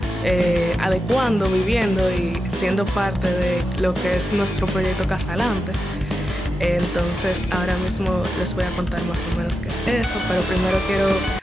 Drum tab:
CC |----------------|x---------------|----------------|x---------------|
HH |o---o---o---o---|----o---o---o---|o---o---o---o---|----o---o---o---|
SD |----o-------o---|----o-------o---|----o-------o---|----o-------o---|
BD |o--o--o-o-o-----|o--o--o-o-o-----|o--o--o-o-o---o-|---o--o-o-o-----|

CC |----------------|x---------------|----------------|x---------------|
HH |o---o---o---o---|----o---o---o---|o---o---o-------|----o---o---o---|
SD |----o-------o---|----o-------o---|----o-------o-o-|----o-------o---|
BD |o--o--o-o-o---o-|---o--o-o-o-----|o--o--o-o-o-----|o-----o-o-----o-|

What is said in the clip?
eh, adecuando, viviendo y siendo parte de lo que es nuestro proyecto Casalante. Entonces, ahora mismo les voy a contar más o menos qué es eso, pero primero quiero